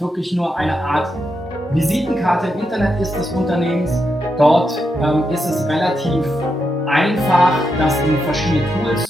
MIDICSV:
0, 0, Header, 1, 9, 480
1, 0, Start_track
1, 0, Key_signature, 6, "major"
1, 0, Tempo, 373367
1, 753, Time_signature, 6, 3, 24, 8
1, 2186, Tempo, 363636
1, 6501, Key_signature, -5, "major"
1, 8906, Tempo, 379267
1, 11770, End_track
2, 0, Start_track
2, 0, Title_t, "Violin section"
2, 0, Program_c, 0, 48
2, 1226, Note_on_c, 0, 78, 31
2, 1408, Note_off_c, 0, 78, 0
2, 1959, Note_on_c, 0, 78, 36
2, 2130, Note_off_c, 0, 78, 0
2, 2665, Note_on_c, 0, 78, 33
2, 2847, Note_off_c, 0, 78, 0
2, 3391, Note_on_c, 0, 78, 38
2, 3568, Note_off_c, 0, 78, 0
2, 4099, Note_on_c, 0, 78, 35
2, 4278, Note_off_c, 0, 78, 0
2, 4801, Note_on_c, 0, 78, 43
2, 4987, Note_off_c, 0, 78, 0
2, 5533, Note_on_c, 0, 80, 40
2, 5716, Note_off_c, 0, 80, 0
2, 6245, Note_on_c, 0, 80, 47
2, 6431, Note_off_c, 0, 80, 0
2, 6978, Note_on_c, 0, 77, 38
2, 7154, Note_off_c, 0, 77, 0
2, 7705, Note_on_c, 0, 77, 48
2, 7882, Note_off_c, 0, 77, 0
2, 8439, Note_on_c, 0, 75, 41
2, 8612, Note_off_c, 0, 75, 0
2, 9140, Note_on_c, 0, 75, 44
2, 9315, Note_off_c, 0, 75, 0
2, 9377, Note_on_c, 0, 75, 38
2, 10037, Note_off_c, 0, 75, 0
2, 10093, Note_on_c, 0, 73, 38
2, 10785, Note_off_c, 0, 73, 0
2, 10800, Note_on_c, 0, 73, 34
2, 11522, Note_off_c, 0, 73, 0
2, 11527, Note_on_c, 0, 72, 33
2, 11770, Note_off_c, 0, 72, 0
2, 11770, End_track
3, 0, Start_track
3, 0, Title_t, "Violin section"
3, 0, Program_c, 1, 48
3, 1242, Note_on_c, 1, 73, 34
3, 1417, Note_off_c, 1, 73, 0
3, 1961, Note_on_c, 1, 73, 34
3, 2132, Note_off_c, 1, 73, 0
3, 2672, Note_on_c, 1, 73, 34
3, 2850, Note_off_c, 1, 73, 0
3, 3399, Note_on_c, 1, 73, 36
3, 3573, Note_off_c, 1, 73, 0
3, 4104, Note_on_c, 1, 75, 40
3, 4280, Note_off_c, 1, 75, 0
3, 4806, Note_on_c, 1, 75, 38
3, 4990, Note_off_c, 1, 75, 0
3, 5526, Note_on_c, 1, 75, 45
3, 5713, Note_off_c, 1, 75, 0
3, 6250, Note_on_c, 1, 75, 46
3, 6434, Note_off_c, 1, 75, 0
3, 6972, Note_on_c, 1, 73, 42
3, 7151, Note_off_c, 1, 73, 0
3, 7694, Note_on_c, 1, 73, 41
3, 7877, Note_off_c, 1, 73, 0
3, 8429, Note_on_c, 1, 70, 39
3, 8606, Note_off_c, 1, 70, 0
3, 9144, Note_on_c, 1, 70, 44
3, 9317, Note_off_c, 1, 70, 0
3, 9383, Note_on_c, 1, 68, 37
3, 10040, Note_off_c, 1, 68, 0
3, 10085, Note_on_c, 1, 68, 32
3, 10800, Note_off_c, 1, 68, 0
3, 10820, Note_on_c, 1, 68, 33
3, 11526, Note_off_c, 1, 68, 0
3, 11541, Note_on_c, 1, 68, 27
3, 11770, Note_off_c, 1, 68, 0
3, 11770, End_track
4, 0, Start_track
4, 0, Title_t, "Harp"
4, 0, Program_c, 2, 46
4, 750, Note_on_c, 2, 42, 35
4, 987, Note_on_c, 2, 61, 25
4, 1230, Note_on_c, 2, 70, 30
4, 1466, Note_on_c, 2, 73, 28
4, 1708, Note_on_c, 2, 78, 27
4, 1933, Note_off_c, 2, 73, 0
4, 1948, Note_on_c, 2, 73, 31
4, 2190, Note_on_c, 2, 46, 32
4, 2203, Note_off_c, 2, 42, 0
4, 2413, Note_off_c, 2, 61, 0
4, 2429, Note_on_c, 2, 61, 23
4, 2668, Note_off_c, 2, 70, 0
4, 2684, Note_on_c, 2, 70, 32
4, 2900, Note_off_c, 2, 73, 0
4, 2916, Note_on_c, 2, 73, 29
4, 3139, Note_off_c, 2, 78, 0
4, 3155, Note_on_c, 2, 78, 28
4, 3379, Note_off_c, 2, 73, 0
4, 3395, Note_on_c, 2, 73, 31
4, 3622, Note_on_c, 2, 44, 38
4, 3650, Note_off_c, 2, 61, 0
4, 3650, Note_off_c, 2, 73, 0
4, 3651, Note_off_c, 2, 46, 0
4, 3657, Note_off_c, 2, 70, 0
4, 3855, Note_on_c, 2, 63, 26
4, 4097, Note_on_c, 2, 71, 30
4, 4338, Note_on_c, 2, 75, 31
4, 4554, Note_off_c, 2, 78, 0
4, 4570, Note_on_c, 2, 78, 32
4, 4796, Note_off_c, 2, 75, 0
4, 4811, Note_on_c, 2, 75, 32
4, 5046, Note_on_c, 2, 47, 41
4, 5073, Note_off_c, 2, 44, 0
4, 5073, Note_off_c, 2, 78, 0
4, 5278, Note_off_c, 2, 63, 0
4, 5294, Note_on_c, 2, 63, 30
4, 5525, Note_off_c, 2, 75, 0
4, 5541, Note_on_c, 2, 75, 35
4, 5783, Note_on_c, 2, 68, 39
4, 6021, Note_on_c, 2, 80, 33
4, 6249, Note_off_c, 2, 75, 0
4, 6265, Note_on_c, 2, 75, 35
4, 6503, Note_on_c, 2, 49, 43
4, 6515, Note_off_c, 2, 47, 0
4, 6517, Note_off_c, 2, 71, 0
4, 6518, Note_off_c, 2, 63, 0
4, 6522, Note_off_c, 2, 75, 0
4, 6743, Note_on_c, 2, 65, 32
4, 6972, Note_on_c, 2, 73, 36
4, 7219, Note_on_c, 2, 77, 39
4, 7437, Note_off_c, 2, 80, 0
4, 7453, Note_on_c, 2, 80, 36
4, 7689, Note_off_c, 2, 77, 0
4, 7705, Note_on_c, 2, 77, 36
4, 7930, Note_off_c, 2, 49, 0
4, 7946, Note_on_c, 2, 49, 46
4, 7959, Note_off_c, 2, 80, 0
4, 7961, Note_off_c, 2, 68, 0
4, 7962, Note_off_c, 2, 65, 0
4, 7964, Note_off_c, 2, 77, 0
4, 8182, Note_on_c, 2, 63, 31
4, 8438, Note_on_c, 2, 70, 39
4, 8666, Note_on_c, 2, 75, 35
4, 8904, Note_on_c, 2, 78, 33
4, 9126, Note_off_c, 2, 75, 0
4, 9141, Note_on_c, 2, 75, 34
4, 9374, Note_on_c, 2, 48, 46
4, 9393, Note_off_c, 2, 73, 0
4, 9397, Note_off_c, 2, 49, 0
4, 9401, Note_off_c, 2, 70, 0
4, 9601, Note_off_c, 2, 63, 0
4, 9617, Note_on_c, 2, 63, 28
4, 9849, Note_on_c, 2, 66, 28
4, 9856, Note_on_c, 2, 68, 29
4, 10090, Note_on_c, 2, 49, 36
4, 10103, Note_off_c, 2, 78, 0
4, 10104, Note_off_c, 2, 48, 0
4, 10105, Note_off_c, 2, 75, 0
4, 10106, Note_off_c, 2, 66, 0
4, 10108, Note_off_c, 2, 63, 0
4, 10338, Note_on_c, 2, 61, 27
4, 10563, Note_off_c, 2, 68, 0
4, 10572, Note_on_c, 2, 65, 28
4, 10581, Note_on_c, 2, 68, 29
4, 10815, Note_on_c, 2, 44, 35
4, 10836, Note_off_c, 2, 49, 0
4, 10836, Note_off_c, 2, 65, 0
4, 11033, Note_off_c, 2, 61, 0
4, 11048, Note_on_c, 2, 61, 26
4, 11284, Note_off_c, 2, 68, 0
4, 11293, Note_on_c, 2, 63, 25
4, 11299, Note_on_c, 2, 68, 26
4, 11530, Note_off_c, 2, 44, 0
4, 11545, Note_on_c, 2, 44, 35
4, 11559, Note_off_c, 2, 61, 0
4, 11770, Note_off_c, 2, 44, 0
4, 11770, Note_off_c, 2, 63, 0
4, 11770, Note_off_c, 2, 68, 0
4, 11770, End_track
5, 0, Start_track
5, 0, Title_t, "Viola section"
5, 0, Program_c, 3, 48
5, 1229, Note_on_c, 3, 70, 36
5, 1410, Note_off_c, 3, 70, 0
5, 1949, Note_on_c, 3, 70, 30
5, 2125, Note_off_c, 3, 70, 0
5, 2676, Note_on_c, 3, 70, 38
5, 2852, Note_off_c, 3, 70, 0
5, 3387, Note_on_c, 3, 70, 31
5, 3566, Note_off_c, 3, 70, 0
5, 4093, Note_on_c, 3, 71, 41
5, 4274, Note_off_c, 3, 71, 0
5, 4797, Note_on_c, 3, 71, 34
5, 4985, Note_off_c, 3, 71, 0
5, 5527, Note_on_c, 3, 68, 44
5, 5713, Note_off_c, 3, 68, 0
5, 6241, Note_on_c, 3, 68, 38
5, 6429, Note_off_c, 3, 68, 0
5, 6980, Note_on_c, 3, 68, 44
5, 7156, Note_off_c, 3, 68, 0
5, 7708, Note_on_c, 3, 68, 46
5, 7884, Note_off_c, 3, 68, 0
5, 8442, Note_on_c, 3, 66, 47
5, 8614, Note_off_c, 3, 66, 0
5, 9144, Note_on_c, 3, 66, 35
5, 9317, Note_off_c, 3, 66, 0
5, 9379, Note_on_c, 3, 66, 43
5, 10038, Note_off_c, 3, 66, 0
5, 10085, Note_on_c, 3, 65, 34
5, 10811, Note_on_c, 3, 63, 32
5, 10815, Note_off_c, 3, 65, 0
5, 11522, Note_off_c, 3, 63, 0
5, 11537, Note_on_c, 3, 63, 32
5, 11770, Note_off_c, 3, 63, 0
5, 11770, End_track
6, 0, Start_track
6, 0, Title_t, "Clarinet"
6, 0, Program_c, 4, 71
6, 11305, Note_on_c, 4, 65, 41
6, 11770, Note_off_c, 4, 65, 0
6, 11770, End_track
7, 0, Start_track
7, 0, Title_t, "Bassoon"
7, 0, Program_c, 5, 70
7, 744, Note_on_c, 5, 54, 48
7, 1196, Note_off_c, 5, 54, 0
7, 1223, Note_on_c, 5, 56, 45
7, 1333, Note_off_c, 5, 56, 0
7, 1461, Note_on_c, 5, 58, 43
7, 1934, Note_on_c, 5, 59, 49
7, 1954, Note_off_c, 5, 58, 0
7, 2171, Note_on_c, 5, 61, 59
7, 2191, Note_off_c, 5, 59, 0
7, 2669, Note_on_c, 5, 58, 50
7, 2689, Note_off_c, 5, 61, 0
7, 2903, Note_on_c, 5, 56, 47
7, 2923, Note_off_c, 5, 58, 0
7, 3380, Note_off_c, 5, 56, 0
7, 3388, Note_on_c, 5, 54, 49
7, 3634, Note_on_c, 5, 56, 55
7, 3653, Note_off_c, 5, 54, 0
7, 4093, Note_off_c, 5, 56, 0
7, 4100, Note_on_c, 5, 58, 51
7, 4208, Note_off_c, 5, 58, 0
7, 4332, Note_on_c, 5, 59, 51
7, 4817, Note_on_c, 5, 61, 55
7, 4837, Note_off_c, 5, 59, 0
7, 5058, Note_on_c, 5, 63, 62
7, 5078, Note_off_c, 5, 61, 0
7, 5531, Note_off_c, 5, 63, 0
7, 5539, Note_on_c, 5, 59, 55
7, 5766, Note_off_c, 5, 59, 0
7, 5774, Note_on_c, 5, 58, 54
7, 6234, Note_off_c, 5, 58, 0
7, 6242, Note_on_c, 5, 58, 58
7, 6499, Note_on_c, 5, 56, 62
7, 6519, Note_off_c, 5, 58, 0
7, 6967, Note_off_c, 5, 56, 0
7, 6975, Note_on_c, 5, 65, 61
7, 7209, Note_off_c, 5, 65, 0
7, 7215, Note_on_c, 5, 63, 58
7, 7692, Note_on_c, 5, 61, 61
7, 7712, Note_off_c, 5, 63, 0
7, 7930, Note_on_c, 5, 58, 71
7, 7950, Note_off_c, 5, 61, 0
7, 8409, Note_off_c, 5, 58, 0
7, 8417, Note_on_c, 5, 60, 64
7, 8527, Note_off_c, 5, 60, 0
7, 8658, Note_on_c, 5, 61, 58
7, 9127, Note_off_c, 5, 61, 0
7, 9380, Note_on_c, 5, 60, 67
7, 9849, Note_on_c, 5, 58, 57
7, 9868, Note_off_c, 5, 60, 0
7, 10089, Note_on_c, 5, 56, 53
7, 10108, Note_off_c, 5, 58, 0
7, 10563, Note_off_c, 5, 56, 0
7, 10570, Note_on_c, 5, 53, 44
7, 10817, Note_on_c, 5, 51, 46
7, 10836, Note_off_c, 5, 53, 0
7, 11770, Note_off_c, 5, 51, 0
7, 11770, End_track
8, 0, Start_track
8, 0, Title_t, "Cello section"
8, 0, Program_c, 6, 48
8, 751, Note_on_c, 6, 42, 43
8, 1322, Note_off_c, 6, 42, 0
8, 1477, Note_on_c, 6, 37, 38
8, 2038, Note_off_c, 6, 37, 0
8, 2188, Note_on_c, 6, 46, 39
8, 2759, Note_off_c, 6, 46, 0
8, 2913, Note_on_c, 6, 46, 43
8, 3482, Note_off_c, 6, 46, 0
8, 3636, Note_on_c, 6, 44, 42
8, 4194, Note_off_c, 6, 44, 0
8, 4346, Note_on_c, 6, 39, 44
8, 4910, Note_off_c, 6, 39, 0
8, 5068, Note_on_c, 6, 47, 48
8, 5636, Note_off_c, 6, 47, 0
8, 5789, Note_on_c, 6, 47, 44
8, 6355, Note_off_c, 6, 47, 0
8, 6509, Note_on_c, 6, 49, 51
8, 7069, Note_off_c, 6, 49, 0
8, 7230, Note_on_c, 6, 44, 54
8, 7796, Note_off_c, 6, 44, 0
8, 7954, Note_on_c, 6, 49, 51
8, 8522, Note_off_c, 6, 49, 0
8, 8666, Note_on_c, 6, 49, 45
8, 9228, Note_off_c, 6, 49, 0
8, 9383, Note_on_c, 6, 48, 43
8, 10040, Note_off_c, 6, 48, 0
8, 10093, Note_on_c, 6, 49, 38
8, 10819, Note_off_c, 6, 49, 0
8, 10823, Note_on_c, 6, 44, 33
8, 11533, Note_off_c, 6, 44, 0
8, 11545, Note_on_c, 6, 46, 36
8, 11770, Note_off_c, 6, 46, 0
8, 11770, End_track
9, 0, Start_track
9, 0, Title_t, "Double bass section"
9, 0, Program_c, 7, 48
9, 755, Note_on_c, 7, 30, 37
9, 1202, Note_off_c, 7, 30, 0
9, 2187, Note_on_c, 7, 34, 37
9, 2635, Note_off_c, 7, 34, 0
9, 3634, Note_on_c, 7, 32, 44
9, 4072, Note_off_c, 7, 32, 0
9, 5057, Note_on_c, 7, 35, 42
9, 5506, Note_off_c, 7, 35, 0
9, 6500, Note_on_c, 7, 37, 47
9, 6943, Note_off_c, 7, 37, 0
9, 7947, Note_on_c, 7, 37, 50
9, 8395, Note_off_c, 7, 37, 0
9, 9379, Note_on_c, 7, 36, 40
9, 9816, Note_off_c, 7, 36, 0
9, 10091, Note_on_c, 7, 37, 42
9, 10539, Note_off_c, 7, 37, 0
9, 10811, Note_on_c, 7, 32, 31
9, 11264, Note_off_c, 7, 32, 0
9, 11553, Note_on_c, 7, 32, 32
9, 11770, Note_off_c, 7, 32, 0
9, 11770, End_track
0, 0, End_of_file